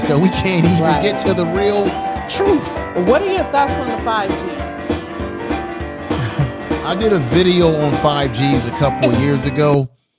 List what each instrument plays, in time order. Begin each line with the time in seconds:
Already playing: steel-string acoustic guitar A2
0.02 upright bass D2, clean electric guitar D3 B3, steel-string acoustic guitar D3 A3 C4 F#4, upright piano A4 D5 F#5, kick, snare, hi-hat pedal
0.21 clean electric guitar D3 B3 A5, steel-string acoustic guitar C4 F#4, upright piano A4 D5 E5, muted upright bass stroke, snare
0.32 upright bass C2, clean electric guitar C3 G3 A5, steel-string acoustic guitar C3, upright piano C5 E5 G5, kick, snare
0.43 snare
0.52 upright bass E2, clean electric guitar C3 G3, upright piano C5 E5 A#5, snare
0.63 upright bass G2, clean electric guitar C3 A3 G5, steel-string acoustic guitar E3 A#3 C4 E4, upright piano C5 E5 G5, kick, snare, hi-hat pedal
0.82 clean electric guitar C3 A3, steel-string acoustic guitar C4 E4, upright piano C5 E5 A5, muted upright bass stroke, snare
0.94 upright bass G2, clean electric guitar C3 G3 E5, steel-string acoustic guitar E3, upright piano C5 E5 G5, kick, snare
1.13 upright bass A#2, clean electric guitar C3 G3, upright piano C5 E5 G5, snare
1.24 upright bass A2, clean electric guitar C3 A3 E5, steel-string acoustic guitar F3, upright piano C5 E5 A5, kick, snare, hi-hat pedal
1.43 clean electric guitar C3 A3, upright piano C5 E5 G5, muted upright bass stroke, snare
1.55 upright bass G1, clean electric guitar G2 D3 F5, steel-string acoustic guitar G3, upright piano B4 D5 G5, kick, snare
1.65 snare
1.74 upright bass B1, clean electric guitar G2 D3 F5, upright piano B4 D5 G5, snare
1.84 upright bass D2, clean electric guitar G2 E3 G5, steel-string acoustic guitar G3 B3 F4, upright piano B4 D5 G5, kick, snare, hi-hat pedal
2.03 clean electric guitar G2 E3, steel-string acoustic guitar B3 F4, upright piano B4 D5 G5, muted upright bass stroke, snare
2.10 snare
2.15 upright bass D2, clean electric guitar G2 D3, steel-string acoustic guitar D3, upright piano B4 D5 A5, kick, snare
2.25 snare
2.34 upright bass F2, clean electric guitar G2 D3, upright piano B4 D5 G5, snare
2.45 upright bass E2, clean electric guitar G2 E3, steel-string acoustic guitar G3 B3 F4, upright piano B4 D5 A5, kick, snare, hi-hat pedal
2.65 clean electric guitar G2 E3, steel-string acoustic guitar B3 F4, upright piano B4 D5 A5, muted upright bass stroke, snare
2.71 snare
2.75 upright bass G1, clean electric guitar G2 D3, steel-string acoustic guitar G3, upright piano B4 D5 E5, kick, snare
2.95 upright bass B1, clean electric guitar G2 D3, upright piano B4 D5 F5, snare
3.06 upright bass D2, clean electric guitar G2 E3, steel-string acoustic guitar G3 B3 F4, upright piano B4 D5 G5, kick, snare, hi-hat pedal
3.25 clean electric guitar G2 E3, steel-string acoustic guitar B3 F4, upright piano B4 D5 G5, snare
3.37 upright bass D2, clean electric guitar G2 D3, steel-string acoustic guitar D3, upright piano B4 D5 G5, kick, snare
3.55 upright bass F2, clean electric guitar G2 D3, upright piano B4 D5 G5, snare
3.67 upright bass E2, clean electric guitar G2 E3, steel-string acoustic guitar G3 B3 F4, upright piano B4 D5 G5, kick, snare, hi-hat pedal
3.86 clean electric guitar G2 E3, steel-string acoustic guitar B3 F4, upright piano B4 D5 G5, muted upright bass stroke, snare
3.97 upright bass G1, clean electric guitar G2 D3, steel-string acoustic guitar G3, upright piano A3 B3 F4, kick, snare
4.17 upright bass B1, clean electric guitar G2 D3, snare
4.24 snare
4.29 upright bass D2, clean electric guitar G2 E3, steel-string acoustic guitar G3 B3 F4, upright piano A#4, kick, snare, hi-hat pedal
4.48 clean electric guitar G2 E3, steel-string acoustic guitar B3 F4, upright piano D5, muted upright bass stroke, snare
4.56 upright bass D2, clean electric guitar G2 D3, steel-string acoustic guitar D3, upright piano E5, kick, snare
4.60 upright piano F5
4.78 upright bass F2, clean electric guitar G2 D3, snare
4.84 snare
4.88 upright bass E2, clean electric guitar G2 E3, steel-string acoustic guitar G3 B3 F4, kick, snare, hi-hat pedal
5.08 clean electric guitar G2 E3, steel-string acoustic guitar B3 F4, muted upright bass stroke, snare
5.14 snare
5.18 upright bass G1, clean electric guitar G2 D3, steel-string acoustic guitar G3, upright piano A3 B3 F4 D5, kick, snare
5.38 upright bass B1, clean electric guitar G2 D3, upright piano A#4, snare
5.44 snare
5.49 upright bass D2, clean electric guitar G2 E3, steel-string acoustic guitar G3 B3 F4, upright piano G4, kick, snare, hi-hat pedal
5.68 clean electric guitar G2 E3, steel-string acoustic guitar B3 F4, muted upright bass stroke, snare
5.80 upright bass D2, clean electric guitar G2 D3, steel-string acoustic guitar D3, kick, snare
5.98 upright bass F2, clean electric guitar G2 D3, snare
6.05 snare
6.10 upright bass E2, clean electric guitar G2 E3, steel-string acoustic guitar G3 B3 F4, kick, snare, hi-hat pedal
6.29 clean electric guitar G2 E3, muted upright bass stroke, snare
6.35 snare
6.40 upright bass G1, clean electric guitar G2 D3, steel-string acoustic guitar G3, kick, snare
6.59 upright bass B1, clean electric guitar G2 D3, snare
6.65 snare
6.70 upright bass D2, clean electric guitar G2 E3, steel-string acoustic guitar G3 B3 F4, upright piano A#4, kick, snare, hi-hat pedal
6.88 clean electric guitar G2 E3, upright piano A3 B3 F4 D5, steel-string acoustic guitar B3 F4, muted upright bass stroke, snare
6.96 upright piano E5, snare
7.00 upright bass D2, clean electric guitar G2 D3, steel-string acoustic guitar D3, upright piano F5, kick, snare
7.19 upright bass F2, clean electric guitar G2 D3, snare
7.26 snare
7.31 upright bass E2, clean electric guitar G2 E3, steel-string acoustic guitar G3 B3 F4, kick, snare, hi-hat pedal
7.49 clean electric guitar G2 E3, steel-string acoustic guitar B3 F4, muted upright bass stroke, snare
7.60 upright bass G1, clean electric guitar G2 D3, steel-string acoustic guitar G3, upright piano A3 B3 F4 D5, kick, snare
7.79 upright bass B1, clean electric guitar G2 D3, upright piano A#4, snare
7.87 clean electric guitar G2, steel-string acoustic guitar G3, snare
7.91 upright bass D2, clean electric guitar E3, steel-string acoustic guitar B3 F4, upright piano B3 G4, kick, snare, hi-hat pedal
8.10 clean electric guitar G2 E3, steel-string acoustic guitar B3 F4, muted upright bass stroke, snare
8.17 snare
8.22 upright bass D2, clean electric guitar G2 D3, steel-string acoustic guitar D3, kick, snare
8.38 upright bass F2, clean electric guitar G2 D3, upright piano F#5, snare
8.42 upright piano G5
8.47 steel-string acoustic guitar G3, snare
8.52 upright bass E2, clean electric guitar G2 E3, steel-string acoustic guitar B3 F4, kick, snare, hi-hat pedal
8.71 clean electric guitar G2 E3, steel-string acoustic guitar B3 F4, upright piano A#5, muted upright bass stroke, snare
8.82 upright bass C2, clean electric guitar C3 G3, steel-string acoustic guitar C3, upright piano A#3 D4 E4 G5, kick, snare
9.01 upright bass E2, clean electric guitar C3 G3, upright piano D5, snare
9.07 snare
9.12 upright bass G2, clean electric guitar C3 A3, steel-string acoustic guitar E3 A#3 C4 E4, upright piano E4 C5, kick, snare, hi-hat pedal
9.31 clean electric guitar C3 A3, steel-string acoustic guitar C4 E4, muted upright bass stroke, snare
9.42 upright bass G2, steel-string acoustic guitar G2, clean electric guitar C3 G3, kick, snare
9.62 upright bass A#2, clean electric guitar C3 G3, snare
9.68 snare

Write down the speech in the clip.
So we can't even Right. get to the real truth. what are your thoughts on the 5g I did a video on 5Gs a couple of years ago,